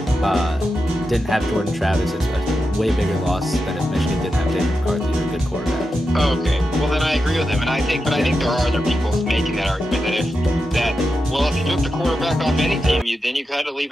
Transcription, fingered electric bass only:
0.08 C#2
0.34 C#2
0.75 C#2
0.88 G#1
1.82 E2
1.94 B1
2.08 muted fingered electric bass stroke
2.20 B1
2.47 B1
2.88 B1
3.00 F#2
3.95 D#2
4.07 A1
4.22 muted fingered electric bass stroke
4.33 C#2
4.61 C#2
5.02 C#2
5.14 G#1
6.08 E2
6.20 B1
6.35 muted fingered electric bass stroke
6.46 B1
6.74 B1
7.14 B1
7.27 F#2
8.21 D#2
8.33 A1
8.48 muted fingered electric bass stroke
8.59 C#2
8.87 C#2
9.28 C#2
9.40 G#1
10.34 E2
10.45 B1
10.60 muted fingered electric bass stroke
10.71 B1
10.99 B1
11.39 B1
11.53 F#2
12.47 D#2
12.58 A1
12.74 muted fingered electric bass stroke
12.85 C#2

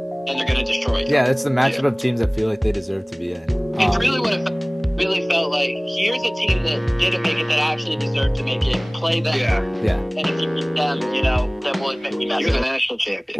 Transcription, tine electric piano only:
Already playing: F3 D#4 F#4 A4 C#5 D#5
0.12 F5
0.35 A5
0.50 A#3 G#4 C5 C#5
0.88 A#3 G#4 C5 C#5
3.48 D#3 A#3 F4 F#4 G#4 C#5
3.86 D#3 A#3 F4 F#4 G#4 C5
4.24 E3 A#3 G4 C5
4.33 C#5
4.97 F3 D#4 F#4 A4 C#5
5.76 D#5
6.11 A#5
6.48 A#2 G#3 C4 C5
6.57 C#4
7.98 A#2 G#3 C#4 A#4
8.07 C5
9.08 A#2 G#3 C#4 C5
9.48 F#3 C#4 F4 A#4
10.23 E3 C#4 G4 A#4
10.97 G#3 D#4 F#4 B4
11.07 C5
12.11 G#3 D#4 F#4 A#4
12.46 A#3 G#4 C5 C#5

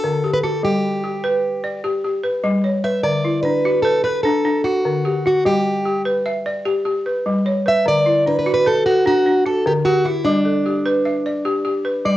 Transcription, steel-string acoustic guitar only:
Already playing: A4
0.33 B4
0.43 A4
0.65 G4
2.84 E5
3.03 D5
3.43 B4
3.82 A4
4.04 B4
4.23 A4
4.64 F#4
5.27 F#4
5.46 G4
7.68 E5
7.88 D5
8.27 B4
8.39 B4
8.54 B4
8.67 A4
8.86 F#4
9.07 F#4
9.46 A4
9.67 G4
9.85 F#4
10.05 E4
10.25 D4
12.05 D5

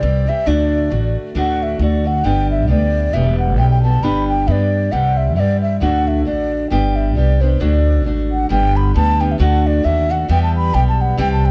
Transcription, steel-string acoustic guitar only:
0.01 E3 G3 C4 G4
0.27 E3 G3 C4 G4
0.45 D2 A2 D3 A3 D4 F#4
0.90 D3 A3 D4 F#4
1.35 D2 A2 D3 A3 D4 F#4
1.79 D3 A3 D4 F#4
2.04 D3 A3 D4 F#4
2.24 G3 B3 D4 G4
2.68 G3 B3 D4 G4
3.13 E3 G3 B3 G4
3.57 E3 G3 B3 G4
3.83 E3 G3 B3 G4
4.03 G3 B3 D4 G4
4.47 G3 B3 D4 G4
4.91 C3 E3 G3 C4 G4
5.36 E3 G3 C4 G4
5.80 D2 A2 D3 A3 D4 F#4
6.25 D3 A3 D4 F#4
6.70 G3 B3 D4 G4
7.15 G3 B3 D4 G4
7.40 G3 B3 D4 G4
7.59 D2 A2 D3 A3 D4 F#4
8.04 D3 A3 D4 F#4
8.49 G3 B3 D4 G4
8.94 G3 B3 D4 G4
9.19 G3 B3 D4 G4
9.38 D2 A2 D3 A3 D4 F#4
9.84 D3 A3 D4 F#4
10.09 D3 A3 D4 F#4
10.28 E3 G3 B3 G4
10.72 E3 G3 B3 G4
11.17 C3 E3 G3 C4 G4

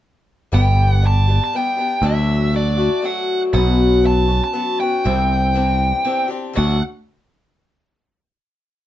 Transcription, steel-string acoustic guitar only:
0.52 G3 B3 D4 G4
1.01 G3 B3 D4 G4
1.27 B3 D4 G4
1.53 G3 B3 D4 G4
1.76 B3 D4 G4
2.03 D3 F#3 A3 D4 F#4
2.52 F#3 A3 D4 F#4
2.77 A3 D4 F#4
3.02 F#3 A3 D4 F#4
3.53 B2 F#3 B3 C#4 F#4
4.03 F#3 B3 C#4 F#4
4.28 B3 C#4 F#4
4.53 F#3 B3 C#4 F#4
4.80 B3 C#4 F#4
5.04 C3 E3 C4 D4 G4
5.54 E3 C4 D4 G4
6.04 E3 C4 D4 G4
6.28 C4 D4 G4
6.53 D3 F#3 A3 D4 F#4

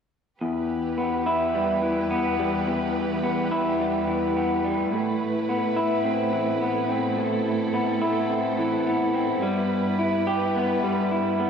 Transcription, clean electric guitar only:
0.41 E2
0.98 B3
1.26 E4
1.55 G3
1.82 E3
2.10 B3
2.39 G3
2.67 E2
3.23 B3
3.52 E4
3.80 G3
4.08 E3
4.37 B3
4.64 G3
4.92 A2
5.49 B3
5.76 E4
6.05 C4
6.33 E3
6.61 B3
6.89 C4
7.17 A2
7.73 B3
8.01 E4
8.30 C4
8.58 E3
8.87 B3
9.14 C4
9.42 G3
9.99 E4
10.27 G4
10.56 B3
10.84 G3
11.12 E4
11.40 B3

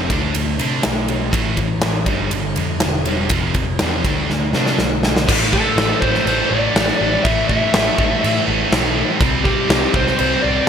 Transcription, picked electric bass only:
0.10 D2
0.36 D2
0.60 C3
0.85 B1
1.33 A1
1.83 A1
2.06 G1
2.32 G1
2.57 F2
2.82 E1
3.30 F1
3.81 E2
4.05 D2
4.30 D2
4.53 C3
4.79 B1
5.29 A1
5.76 A1
6.03 A1
6.26 A1
6.51 A1
6.75 A1
7.01 A1
7.25 A1
7.50 A1
7.74 A1
7.99 A1
8.24 A2
8.48 A1
8.71 B1
9.21 C2
9.69 C2
9.94 C2
10.20 C2
10.44 C2

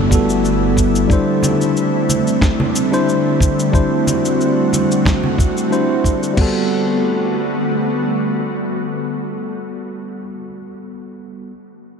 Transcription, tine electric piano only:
Already playing: G3 B3 F#4 A4
0.09 G3 B3 F#4
0.14 A4
1.08 G3 D4 E4
1.13 C5
2.91 G3 D4 E4 C5
3.72 G3 D4 E4 C5
5.70 G3 D4 E4 C5
6.33 G3 B3
6.39 F#4 A4

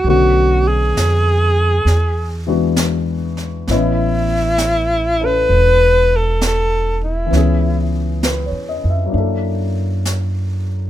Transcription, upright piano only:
0.07 D3 A3 B3 C#4 F#4
2.47 E3 G#3 B3 D4 F#4
3.70 E3 B3 C#4 B4 D#5
5.20 C#4 E4 A4
7.26 E3 B3
7.32 C#4 E4
7.37 G#4
8.24 B4
8.46 C#5
8.69 D#5
8.90 E5
9.06 F#3 A#3
9.12 D4 E4
9.18 A4

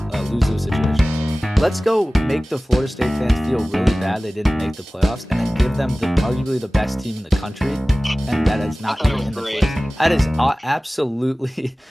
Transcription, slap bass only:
0.13 C#2
0.42 F#1
0.72 D2
0.99 D#2
1.43 G#2
1.57 F#2
2.15 D#2
3.01 D2
3.30 D#2
3.74 F#2
3.87 F#2
4.46 D#2
5.31 A#1
5.60 C#2
6.02 F2
6.17 C#2
6.75 C2
7.61 C2
7.90 C#2
8.32 D#2
8.46 D#2
9.05 C#2
9.62 C#3
9.76 C#2
10.05 D2
10.19 D#2

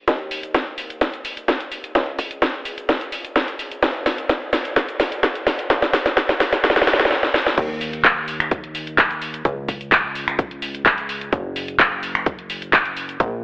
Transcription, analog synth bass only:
0.08 D#2
1.95 C#2
3.83 F#1
5.70 A#1
7.58 D#2
9.45 C#2
11.33 F#1
13.20 A#1

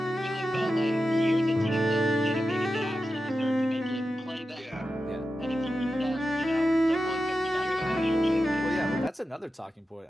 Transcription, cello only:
Already playing: F#4
0.17 G4
0.44 F#4
0.69 E4
1.70 D4
2.34 E4
2.51 F#4
2.65 G4
2.75 A4
2.83 G4
2.92 F#4
3.03 E4
3.15 D4
3.29 C4
3.81 B3
5.41 C4
5.66 B3
5.93 C4
6.18 D4
6.44 E4
6.96 F#4
7.97 E4
8.46 D4
8.97 C4

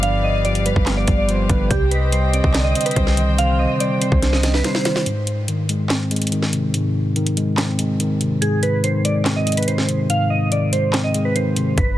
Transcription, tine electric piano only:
Already playing: G2 D3 F3 G3 B3
0.03 G2
0.45 F3
0.66 G3
0.87 B3
1.07 G3
1.29 F3
1.50 D3
1.71 C3
2.13 G3
2.34 C4
2.55 D3
2.76 C4
2.96 G3
3.17 D#3
3.38 C3
3.80 G3
4.01 C4
4.22 D4
4.43 C4
4.64 G3
4.85 D#3
5.06 G#2
5.48 D#3
5.69 G#3
5.90 C4
6.11 G#3
6.32 D#3
6.53 C3
6.74 G#2
7.16 D#3
7.37 G#3
7.58 C4
7.79 G#3
8.00 D#3
8.21 C3
8.42 G#2
8.84 D#3
9.05 G#3
9.26 C4
9.47 G#3
9.68 D#3
9.89 C3
10.10 G#2
10.52 D#3
10.73 G#3
10.94 C4
11.15 G#3
11.36 D#3
11.57 C3
11.78 G2

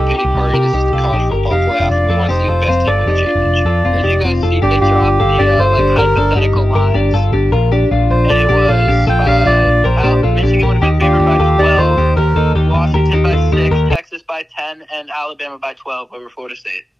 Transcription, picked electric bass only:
Already playing: C2
0.25 C2
0.35 C2
0.54 C3
0.73 C2
0.93 C2
1.12 A#1
1.32 G1
1.51 F1
1.80 F1
1.90 F1
2.09 F2
2.29 F1
2.48 F1
2.68 F1
2.87 G1
3.06 F1
3.35 F1
3.45 F1
3.65 F2
3.84 F1
4.03 F1
4.23 F1
4.43 F1
4.62 G1
4.82 G1
5.01 G1
5.21 G1
5.39 G1
5.58 G1
5.78 G1
5.98 G1
6.16 G1
6.35 G1
6.55 G1
6.75 G1
6.94 G1
7.13 G1
7.32 G1
7.52 A#1
7.91 A#1
8.10 A#1
8.30 A#1
8.50 A#1
8.69 A#1
8.88 A#1
9.07 A#1
9.26 A#1
9.46 A#1
9.65 A#1
9.84 A#1
10.04 A#1
10.24 A#1
10.43 A#1
10.62 A#1
10.81 D#2
11.01 D#2
11.20 D#2
11.39 D#2
11.59 D#2
11.78 D#2
11.97 D#2
12.17 D#2
12.36 D#2
12.55 D#2
12.74 D#2
12.93 D#2
13.13 D#2
13.33 D#2
13.52 D#2
13.71 D#2
13.90 C2

